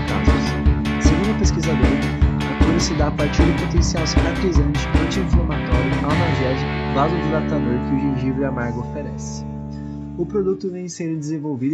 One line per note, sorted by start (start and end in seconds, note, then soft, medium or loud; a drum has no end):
0.06 0.20 D2 medium
0.06 0.24 D3 medium
0.06 0.25 A3 medium
0.06 0.26 A3 medium
0.06 0.27 D4 medium
0.06 0.27 F#4 medium
0.06 closed hi-hat medium
0.26 0.39 D2 medium
0.26 0.44 D3 medium
0.26 0.44 A3 medium
0.26 0.52 A3 medium
0.26 0.53 D4 medium
0.26 0.53 F#4 medium
0.26 kick loud
0.26 snare loud
0.46 0.59 D2 medium
0.46 0.63 D3 medium
0.46 0.64 A3 medium
0.46 closed hi-hat medium
0.66 0.78 D2 medium
0.66 0.83 D3 medium
0.66 0.83 A3 medium
0.66 kick medium
0.85 0.98 D2 medium
0.85 1.03 D3 medium
0.85 1.03 A3 medium
0.85 1.04 D4 medium
0.85 1.05 F#4 medium
0.85 closed hi-hat medium
1.05 1.17 D2 medium
1.05 1.22 D3 medium
1.05 1.30 A3 medium
1.05 1.22 A3 medium
1.05 1.30 D4 medium
1.05 1.30 F#4 medium
1.05 kick medium
1.05 snare loud
1.24 1.36 D2 medium
1.24 1.42 D3 medium
1.24 1.42 A3 medium
1.24 closed hi-hat medium
1.44 1.56 D2 medium
1.44 1.61 D3 medium
1.44 1.62 A3 medium
1.44 kick medium
1.63 1.75 D2 medium
1.63 1.81 D3 medium
1.63 1.81 A3 medium
1.63 1.82 D4 medium
1.63 1.82 F#4 loud
1.63 closed hi-hat medium
1.82 1.95 D2 medium
1.82 2.00 D3 medium
1.82 2.08 A3 medium
1.82 2.00 A3 medium
1.82 2.08 D4 medium
1.82 2.08 F#4 medium
1.82 kick loud
1.82 snare medium
2.02 2.14 D2 medium
2.02 2.20 D3 medium
2.02 2.20 A3 medium
2.02 closed hi-hat medium
2.22 2.46 D2 medium
2.22 2.39 D3 medium
2.22 2.40 A3 medium
2.22 kick loud
2.41 2.59 D3 soft
2.41 2.59 A3 medium
2.41 2.60 D4 medium
2.41 2.60 F#4 medium
2.41 closed hi-hat medium
2.60 2.72 B1 medium
2.60 2.78 D3 medium
2.60 2.80 A3 medium
2.60 2.78 A3 medium
2.60 2.80 D4 medium
2.60 2.80 F#4 medium
2.60 kick medium
2.60 snare medium
2.80 2.92 C2 medium
2.80 2.98 C3 medium
2.80 2.98 E3 medium
2.80 2.99 G3 medium
2.80 closed hi-hat medium
3.00 3.12 C2 medium
3.00 3.17 C3 medium
3.00 3.17 E3 medium
3.00 kick medium
3.19 3.31 C2 medium
3.19 3.36 C3 medium
3.19 3.36 E3 medium
3.19 3.38 G3 medium
3.19 3.38 C4 medium
3.19 3.39 E4 medium
3.19 3.38 G4 medium
3.19 closed hi-hat medium
3.38 3.50 C2 medium
3.38 3.56 C3 medium
3.38 3.56 E3 medium
3.38 3.64 G3 medium
3.38 3.64 C4 medium
3.38 3.64 E4 medium
3.38 3.64 G4 medium
3.38 kick medium
3.38 snare medium
3.57 3.70 C2 medium
3.57 3.75 C3 medium
3.57 3.75 E3 medium
3.57 closed hi-hat medium
3.76 3.89 C2 medium
3.76 3.94 C3 medium
3.76 3.94 E3 medium
3.76 kick medium
3.96 4.09 C2 medium
3.96 4.14 C3 medium
3.96 4.14 E3 medium
3.96 4.16 G3 medium
3.96 4.16 C4 medium
3.96 4.16 E4 medium
3.96 4.16 G4 medium
3.96 closed hi-hat medium
4.16 4.28 C2 medium
4.16 4.33 C3 medium
4.16 4.34 E3 medium
4.16 4.42 G3 medium
4.16 4.42 C4 medium
4.16 4.42 E4 medium
4.16 4.42 G4 medium
4.16 kick medium
4.16 snare medium
4.35 4.48 C2 medium
4.35 4.53 C3 medium
4.35 4.53 E3 medium
4.35 closed hi-hat medium
4.55 4.67 C2 medium
4.55 4.72 C3 medium
4.55 4.73 E3 medium
4.55 kick medium
4.75 4.87 C2 medium
4.75 4.92 C3 medium
4.75 4.92 E3 medium
4.75 4.93 G3 medium
4.75 4.94 C4 medium
4.75 4.94 E4 medium
4.75 4.94 G4 medium
4.75 closed hi-hat medium
4.93 5.06 C2 medium
4.93 5.11 C3 medium
4.93 5.11 E3 medium
4.93 5.20 G3 medium
4.93 5.20 C4 medium
4.93 5.20 E4 medium
4.93 5.20 G4 medium
4.93 kick loud
4.93 snare medium
5.13 5.26 C2 medium
5.13 5.31 C3 medium
5.13 5.31 E3 medium
5.13 closed hi-hat medium
5.33 5.57 C2 medium
5.33 5.50 C3 medium
5.33 5.50 E3 medium
5.33 kick medium
5.33 high tom soft
5.51 5.69 C3 medium
5.51 5.69 E3 medium
5.51 5.71 G3 medium
5.51 5.71 C4 medium
5.51 5.72 E4 medium
5.51 5.72 G4 medium
5.72 5.84 C2 medium
5.72 5.89 C3 medium
5.72 5.90 E3 medium
5.72 5.97 G3 medium
5.72 5.98 C4 medium
5.72 5.98 E4 medium
5.72 5.98 G4 medium
5.72 kick medium
5.72 snare medium
5.91 6.03 C2 medium
5.91 6.09 C3 medium
5.91 6.08 E3 medium
5.91 snare medium
6.09 10.46 D2 medium
6.09 10.49 D3 medium
6.09 10.50 A3 medium
6.09 10.51 D4 medium
6.09 10.53 F#4 medium
6.09 snare medium
6.09 floor tom medium
6.09 china medium
6.13 10.53 D4 medium
6.13 10.54 F#4 medium